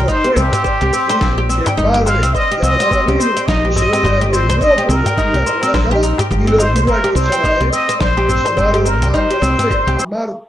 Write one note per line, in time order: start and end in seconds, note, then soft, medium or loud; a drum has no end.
0.08 0.23 D#4 loud
0.08 0.35 C5 loud
0.08 kick loud
0.08 shaker soft
0.24 0.31 G4 medium
0.24 closed hi-hat soft
0.36 0.48 C2 medium
0.36 0.52 C4 medium
0.36 1.46 G4 medium
0.36 shaker medium
0.52 0.64 C4 medium
0.52 closed hi-hat medium
0.52 darbuka dum loud
0.52 shaker soft
0.64 0.79 C5 medium
0.64 kick loud
0.64 shaker soft
0.81 0.90 C2 medium
0.81 0.93 G4 loud
0.81 closed hi-hat soft
0.93 1.09 C4 medium
0.93 darbuka ka soft
0.93 shaker medium
1.09 1.21 C5 loud
1.09 closed hi-hat medium
1.09 darbuka tek medium
1.09 shaker soft
1.21 1.59 A#1 medium
1.21 1.37 C4 medium
1.21 kick loud
1.21 snare medium
1.21 shaker soft
1.38 1.48 G4 loud
1.38 darbuka ka medium
1.49 1.59 C4 medium
1.49 shaker medium
1.66 1.77 G5 medium
1.66 closed hi-hat medium
1.66 darbuka tek medium
1.66 darbuka dum medium
1.66 shaker soft
1.77 2.22 G1 loud
1.77 1.93 D#4 loud
1.77 kick loud
1.77 shaker soft
1.94 2.01 G4 medium
1.94 closed hi-hat soft
2.06 2.22 C4 medium
2.06 2.35 F5 loud
2.06 darbuka ka medium
2.06 darbuka tek medium
2.06 shaker medium
2.22 2.31 C2 medium
2.22 2.34 C4 medium
2.22 closed hi-hat medium
2.22 shaker soft
2.34 2.50 C5 medium
2.34 2.61 D#5 loud
2.34 kick loud
2.34 shaker soft
2.51 2.62 G4 loud
2.51 closed hi-hat soft
2.62 2.75 C2 medium
2.62 2.79 C4 medium
2.62 3.20 D#5 loud
2.62 darbuka ka soft
2.62 shaker medium
2.80 2.91 C5 medium
2.80 closed hi-hat medium
2.80 shaker soft
2.91 3.07 C4 medium
2.91 kick loud
2.91 shaker soft
3.07 3.16 C2 medium
3.07 3.18 G4 loud
3.07 closed hi-hat soft
3.18 3.29 C4 medium
3.18 3.48 C5 loud
3.18 shaker medium
3.37 3.47 G5 medium
3.37 closed hi-hat medium
3.37 shaker soft
3.47 3.85 A#1 medium
3.47 3.63 D#4 loud
3.47 3.75 D#5 loud
3.47 kick loud
3.47 snare medium
3.47 shaker soft
3.65 3.71 G4 medium
3.65 darbuka tek medium
3.75 3.92 C4 medium
3.75 4.33 D#5 loud
3.75 darbuka dum medium
3.75 shaker medium
3.93 4.04 C4 medium
3.93 closed hi-hat soft
3.93 darbuka tek medium
3.93 shaker soft
4.03 4.49 G1 loud
4.03 4.19 C5 medium
4.03 kick loud
4.03 darbuka dum medium
4.03 shaker soft
4.21 4.32 G4 medium
4.21 closed hi-hat soft
4.21 darbuka tek medium
4.31 4.49 C4 medium
4.31 4.61 C5 medium
4.31 shaker medium
4.49 4.57 C2 medium
4.49 4.60 C5 loud
4.49 closed hi-hat medium
4.49 mid tom medium
4.49 shaker soft
4.60 4.77 C4 medium
4.60 4.89 D#5 loud
4.60 kick loud
4.60 shaker soft
4.78 4.88 G4 loud
4.78 closed hi-hat soft
4.88 5.01 C2 medium
4.88 4.99 C4 medium
4.88 6.02 A#4 medium
4.88 shaker medium
5.06 5.17 G5 medium
5.06 closed hi-hat medium
5.06 darbuka dum medium
5.06 shaker soft
5.18 5.33 D#4 loud
5.18 kick loud
5.18 shaker soft
5.34 5.42 C2 medium
5.34 5.41 G4 medium
5.34 closed hi-hat soft
5.46 5.62 C4 medium
5.46 darbuka ka soft
5.46 shaker medium
5.62 5.74 C4 medium
5.62 closed hi-hat soft
5.62 darbuka tek medium
5.62 shaker soft
5.74 6.12 A#1 medium
5.74 5.89 C5 medium
5.74 kick loud
5.74 snare medium
5.74 shaker soft
5.90 6.02 G4 loud
5.90 darbuka ka soft
6.03 6.18 D#4 medium
6.03 shaker medium
6.18 6.26 G4 medium
6.18 closed hi-hat soft
6.18 darbuka tek medium
6.18 darbuka dum loud
6.18 shaker soft
6.31 6.76 G1 loud
6.31 6.46 G4 medium
6.31 kick loud
6.31 shaker soft
6.47 6.58 C4 medium
6.47 closed hi-hat soft
6.58 6.69 D#4 medium
6.58 6.88 C5 medium
6.58 darbuka ka medium
6.58 darbuka tek medium
6.58 shaker medium
6.76 6.84 C2 medium
6.76 6.86 C5 medium
6.76 closed hi-hat medium
6.76 shaker soft
6.87 7.03 C4 medium
6.87 7.16 A#4 medium
6.87 kick loud
6.87 shaker soft
7.04 7.14 G4 loud
7.04 closed hi-hat soft
7.15 7.27 C2 medium
7.15 7.25 C4 medium
7.15 7.72 C5 loud
7.15 darbuka ka soft
7.15 shaker medium
7.32 7.43 G5 medium
7.32 closed hi-hat medium
7.32 shaker soft
7.44 7.59 D#4 medium
7.44 kick loud
7.44 shaker soft
7.60 7.69 C2 medium
7.60 7.67 G4 medium
7.60 closed hi-hat soft
7.71 7.88 C4 medium
7.71 8.01 D#5 loud
7.71 shaker medium
7.89 8.00 C4 medium
7.89 closed hi-hat medium
7.89 shaker soft
8.00 8.38 A#1 medium
8.00 8.86 C5 loud
8.00 8.16 C5 medium
8.00 kick loud
8.00 snare medium
8.00 shaker soft
8.17 8.28 G4 loud
8.17 darbuka tek medium
8.28 8.45 C4 medium
8.28 darbuka dum medium
8.28 shaker medium
8.45 8.56 C5 loud
8.45 closed hi-hat soft
8.45 darbuka tek medium
8.45 shaker soft
8.57 9.02 G1 loud
8.57 8.73 C4 medium
8.57 kick loud
8.57 darbuka dum medium
8.57 shaker soft
8.74 8.84 G4 loud
8.74 closed hi-hat soft
8.74 darbuka tek medium
8.85 8.95 C4 medium
8.85 9.13 A#4 medium
8.85 shaker medium
9.02 9.10 C2 medium
9.02 9.13 G5 medium
9.02 closed hi-hat medium
9.02 mid tom medium
9.02 shaker soft
9.13 9.29 D#4 loud
9.13 10.05 C5 loud
9.13 kick loud
9.13 shaker soft
9.30 9.37 G4 medium
9.30 closed hi-hat soft
9.42 9.54 C2 loud
9.42 9.58 C4 medium
9.42 shaker medium
9.59 9.70 C4 medium
9.59 closed hi-hat medium
9.59 darbuka dum medium
9.59 shaker soft
9.71 9.86 C5 medium
9.71 kick loud
9.71 shaker soft
9.87 9.95 C2 medium
9.87 9.98 G4 loud
9.87 closed hi-hat soft
9.99 10.05 C4 medium
9.99 darbuka ka soft
9.99 shaker medium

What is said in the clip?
nos cuenta ¿sí? que el padre de Abraham vino lo llevó delante de Nimrod por destruir a Bodazara y lo tiró al Kib Shanaesh lo llamaron Amrafel, Amar